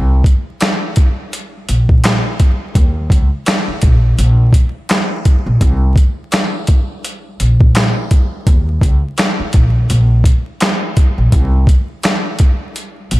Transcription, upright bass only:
Already playing: C2
1.69 A#1
2.76 D#2
3.10 C#2
3.68 muted upright bass stroke
3.83 A#1
4.19 A#1
5.46 A#1
5.61 C2
7.40 A#1
8.47 D#2
8.82 C#2
9.40 muted upright bass stroke
9.55 A#1
9.90 A#1
11.18 A#1
11.33 C2
13.12 A#1

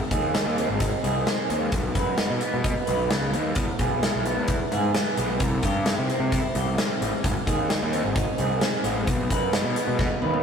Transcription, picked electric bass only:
0.11 D#2
0.46 D#2
0.69 G#1
1.03 C2
1.50 D#2
1.72 B1
1.95 F#2
2.30 B2
2.54 B2
2.88 B1
3.11 C#2
3.33 D#2
3.56 E2
3.79 B1
4.14 B1
4.38 E2
4.72 G#2
5.18 B1
5.40 C2
5.63 G2
5.98 C3
6.20 C3
6.55 C2
7.01 A1
7.25 G#1
7.47 D#2
7.82 D#2
8.04 G#1
8.38 C2
8.84 A1
9.08 B1
9.31 F#2
9.64 B2
9.87 B2
10.22 D#2

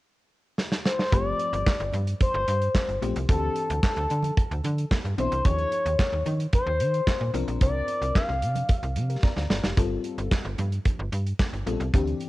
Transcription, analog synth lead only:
0.86 C5
1.13 D5
2.22 C5
3.29 A4
3.84 A4
5.20 C5
5.46 C#5
6.54 C5
7.62 D5
8.16 F5

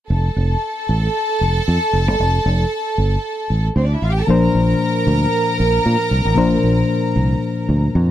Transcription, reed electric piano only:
4.27 A#2 F3 A#3 D4 C5
6.35 A#2 F3 A#3 D4 C5

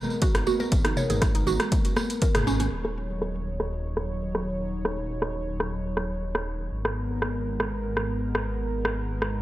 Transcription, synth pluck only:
0.22 F#4
0.47 F#4
0.60 A#4
0.85 D#4
0.97 C#5
1.10 G#4
1.35 D#4
1.47 F#4
2.22 A#4
2.35 G#4
2.47 C#4
2.60 C#4

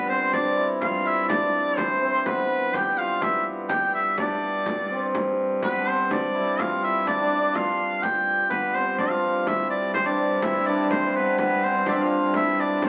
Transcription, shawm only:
0.10 C5
0.33 D5
0.81 F5
1.06 E5
1.29 D5
1.77 C5
2.26 B4
2.75 G5
2.98 F5
3.23 E5
3.69 G5
3.94 E5
4.18 D5
5.63 B4
5.88 C5
6.13 D5
6.60 F5
6.84 E5
7.08 D5
7.56 F5
8.03 G5
8.50 B4
8.75 C5
8.99 D5
9.09 F5
9.47 E5
9.70 D5
9.94 C5
10.06 D5
10.42 E5
10.67 D5
10.91 C5
11.16 B4
11.38 B4
11.64 C5
11.88 D5 E5
11.94 D5
12.01 F5
12.36 E5
12.60 D5

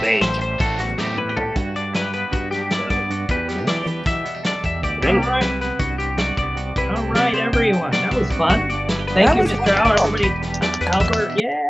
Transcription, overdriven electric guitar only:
0.00 E3 A3 C4 E4
0.19 muted overdriven electric guitar stroke
0.38 muted overdriven electric guitar stroke
0.58 E3 A3 C4 E4
0.80 muted overdriven electric guitar stroke
0.98 E3 A3 C4 E4
1.17 muted overdriven electric guitar stroke
1.37 muted overdriven electric guitar stroke

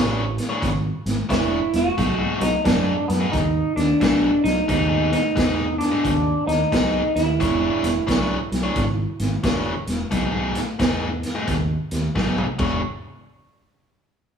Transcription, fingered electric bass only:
Already playing: A1
0.62 G#1
1.06 G#1
1.30 E1
1.74 E1
1.98 B1
2.41 B1
2.65 F#2
3.09 F#2
3.33 D#2
3.77 D#2
4.01 B1
4.44 B1
4.69 D#2
5.37 E2
6.05 D#2
6.48 D#2
6.73 B1
7.16 D#2
7.41 E1
7.83 E1
8.09 B1
8.52 B1
8.76 G#1
9.20 G#1
9.44 E1
9.87 E1
10.12 B1
10.80 E2
11.48 D#2
11.92 D#2
12.16 B1
12.59 E1

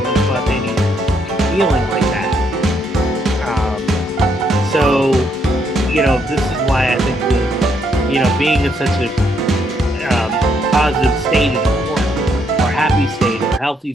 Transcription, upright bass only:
0.05 muted upright bass stroke
0.15 G2
0.36 muted upright bass stroke
0.46 A2
0.67 muted upright bass stroke
0.77 G2
0.98 muted upright bass stroke
1.09 E2
1.28 muted upright bass stroke
1.39 C#2
1.60 muted upright bass stroke
1.70 F#1
1.90 muted upright bass stroke
2.01 A1
2.21 muted upright bass stroke
2.33 C2
2.53 muted upright bass stroke
2.64 E2
2.84 muted upright bass stroke
2.95 D2
3.26 C2
3.47 muted upright bass stroke
3.57 D2
3.78 muted upright bass stroke
3.89 E2
4.09 muted upright bass stroke
4.20 F#2
4.41 muted upright bass stroke
4.52 G2
4.72 muted upright bass stroke
4.82 A2
5.02 muted upright bass stroke
5.13 E2
5.33 muted upright bass stroke
5.44 D2
5.65 muted upright bass stroke
5.76 B1
5.95 muted upright bass stroke
6.06 A1
6.27 muted upright bass stroke
6.37 F#1
6.57 muted upright bass stroke
6.68 G1
6.89 muted upright bass stroke
7.00 A1
7.19 muted upright bass stroke
7.31 B1
7.51 muted upright bass stroke
7.61 C2
7.81 muted upright bass stroke
7.93 D2
8.14 muted upright bass stroke
8.25 F2
8.45 muted upright bass stroke
8.55 E2
8.76 muted upright bass stroke
8.87 F2
9.07 muted upright bass stroke
9.18 G2
9.38 muted upright bass stroke
9.50 F2
9.80 D2
10.01 muted upright bass stroke
10.11 E2
10.31 muted upright bass stroke
10.42 D2
10.62 muted upright bass stroke
10.74 B1
10.94 muted upright bass stroke
11.04 A1
11.25 muted upright bass stroke
11.34 G1
11.55 muted upright bass stroke
11.65 A1
11.87 muted upright bass stroke
11.97 B1
12.18 muted upright bass stroke
12.27 C#2
12.48 muted upright bass stroke
12.59 E2
12.78 muted upright bass stroke
12.90 G2
13.21 A2
13.41 muted upright bass stroke
13.52 B2

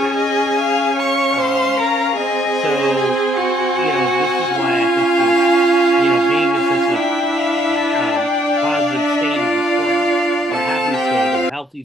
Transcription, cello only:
Already playing: G#4
0.96 C#5
1.38 C5
1.78 A#4
2.16 G#4
3.37 F#4
4.55 F4
6.55 F4
6.94 E4
8.15 D4
9.34 F4
10.54 A4
10.94 G4
11.35 F4

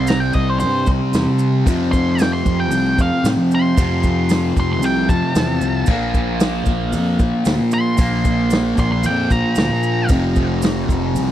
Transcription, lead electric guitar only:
0.08 A#5
0.20 G5
0.34 D#5
0.50 C5
0.60 C5
1.92 C6
2.21 G5
2.33 C6
2.60 G5
3.02 F5
3.55 C6
4.60 C6
4.73 C6
4.85 G5
5.09 A5
7.74 C6
8.80 C6
8.92 C6
9.06 G5
9.31 A#5

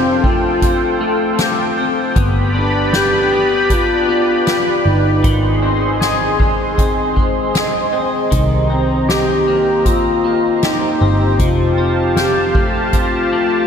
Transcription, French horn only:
Already playing: C4
0.27 F4
2.59 D4
2.96 G4
3.73 F4
4.88 D#4
8.72 C4
9.11 G4
9.88 F4
10.65 D#4
11.42 F4
12.20 G4
12.97 F4

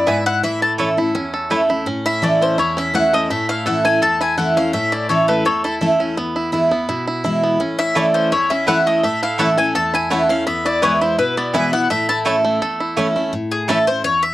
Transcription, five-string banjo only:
Already playing: B3 E4
0.07 E4
0.26 E4
0.43 E3
0.62 A3
0.80 A4
0.98 E4
1.15 C#4
1.34 A4
1.51 A3
1.70 E4
1.87 C#4
2.06 E4
2.23 A3
2.41 C#4
2.58 E4
2.77 C#4
2.94 E4
3.13 A3
3.30 A3
3.49 E4
3.66 A4
3.85 A3
4.02 A4
4.21 E4
4.38 A3
4.57 C#4
4.74 A3
4.92 E4
5.10 A4
5.29 A3
5.46 A4
5.65 E4
5.81 A3
6.00 C#4
6.17 B3
6.36 E4
6.53 E4
6.72 B3
6.89 E4
7.08 E4
7.25 E4
7.44 B3
7.60 C#4
7.79 E4
7.96 A3
8.15 C#4
8.32 E4
8.51 C#4
8.68 E4
8.87 A3
9.03 A3
9.23 E4
9.39 A4
9.58 A3
9.75 A4
9.94 E4
10.10 A3
10.29 C#4
10.47 B3
10.65 E4
10.82 B3
11.01 E4
11.18 E4
11.37 B3
11.54 E4
11.73 B3
11.90 A3
12.09 E4
12.26 A4
12.45 A3
12.62 A4
12.80 E4
12.97 C#4
13.16 A3
13.69 A3 C#4 E4

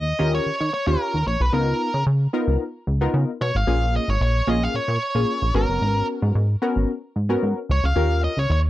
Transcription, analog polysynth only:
0.19 C#4 F4 G4 A#4
0.87 C#4 F4 G4 C#5
1.52 B3 D#4 F4 A#4
2.33 B3 D#4 F4 A#4
3.01 B3 D#4 F4 A#4
3.67 A#3 C#4 F4 G#4
4.47 A#3 C#4 F4 G#4
5.15 A#3 C#4 F4 G#4
5.54 B3 C#4 F#4 A#4
6.62 B3 C#4 F#4 A#4
7.29 B3 C#4 F#4 A#4
7.96 C#4 F4 G4 A#4

